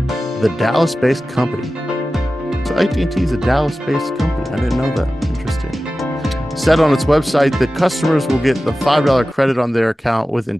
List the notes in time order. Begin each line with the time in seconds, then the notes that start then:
0.09 D3 A3 C4 D4 F4 A4 C5, snare, crash
0.22 muted clean electric guitar stroke
0.34 muted clean electric guitar stroke
0.47 A3 D4 F4 C5
0.60 D4 F4 A4 C5, muted clean electric guitar stroke, snare
0.73 A3 D4 F4 C5
0.86 muted clean electric guitar stroke
0.98 muted clean electric guitar stroke
1.11 muted clean electric guitar stroke, snare
1.24 muted clean electric guitar stroke
1.37 A3 D4 F4 C5
1.50 A3 D4 F4 C5
1.63 muted clean electric guitar stroke, snare
1.75 A3 D4 F4 C5
1.88 A3 D4 F4 A4 C5
2.01 muted clean electric guitar stroke
2.14 A3 D4 F4 A4 C5, kick, snare
2.27 muted clean electric guitar stroke
2.39 muted clean electric guitar stroke
2.52 A3 D4 F4 C5, kick
2.65 D4 F4 A4 D5, muted clean electric guitar stroke, snare
2.78 A3 D4 F4 C5
2.91 muted clean electric guitar stroke, kick
3.04 muted clean electric guitar stroke
3.16 muted clean electric guitar stroke, kick, snare
3.29 muted clean electric guitar stroke
3.42 A3 D4 F4 C5, kick
3.55 A3 D4 F4 C5
3.68 muted clean electric guitar stroke, snare
3.80 A3 D4 F4 C5
3.93 A3 D4 F4 A4 C5
4.06 muted clean electric guitar stroke
4.19 D2 D3 E3 C4 E4 A4 C5, kick, snare, closed hi-hat
4.32 muted clean electric guitar stroke
4.45 muted clean electric guitar stroke, closed hi-hat
4.57 C4 E4 A4 C5, kick
4.70 D3 C4 E4 A4 C5, muted clean electric guitar stroke, snare, closed hi-hat
4.83 C4 E4 A4 C5
4.96 muted clean electric guitar stroke, kick, closed hi-hat
5.09 muted clean electric guitar stroke
5.22 muted clean electric guitar stroke, kick, snare, closed hi-hat
5.34 muted clean electric guitar stroke, closed hi-hat
5.47 C4 E4 A4 C5, kick, closed hi-hat
5.60 C4 E4 A4 C5
5.73 muted clean electric guitar stroke, snare, closed hi-hat
5.86 C4 E4 A4 C5
5.99 D3 C4 E4 A4 C5, muted clean electric guitar stroke, closed hi-hat
6.11 muted clean electric guitar stroke
6.24 D3 C4 E4 G4 A4 C5, kick, snare, closed hi-hat
6.37 muted clean electric guitar stroke
6.50 muted clean electric guitar stroke, closed hi-hat
6.63 C4 E4 A4 C5, kick
6.76 D3 C4 E4 A4 C5, muted clean electric guitar stroke, snare, closed hi-hat
6.88 C4 E4 A4 C5
7.01 muted clean electric guitar stroke, kick, closed hi-hat
7.14 muted clean electric guitar stroke
7.27 muted clean electric guitar stroke, snare, closed hi-hat
7.40 muted clean electric guitar stroke, closed hi-hat
7.52 C4 E4 A4 C5, kick, snare, closed hi-hat
7.65 C4 E4 A4 C5
7.78 muted clean electric guitar stroke, snare, closed hi-hat
7.91 C4 E4 A4 C5
8.03 F3 A3 D4 F4 A4 C5, snare, closed hi-hat
8.16 muted clean electric guitar stroke
8.29 A3 D4 F4 C5, kick, snare, closed hi-hat, tambourine, riser
8.42 muted clean electric guitar stroke
8.55 muted clean electric guitar stroke, snare, closed hi-hat, tambourine
8.68 A3 D4 F4 C5, kick
8.81 D4 F4 A4 C5, muted clean electric guitar stroke, snare, closed hi-hat, tambourine
8.93 A3 D4 F4 C5
9.06 muted clean electric guitar stroke, kick, snare, closed hi-hat, tambourine
9.19 muted clean electric guitar stroke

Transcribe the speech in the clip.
The Dallas-based company. So AT&T is a Dallas-based company. I didn't know that. Interesting. Said on its website that customers will get the $5 credit on their account within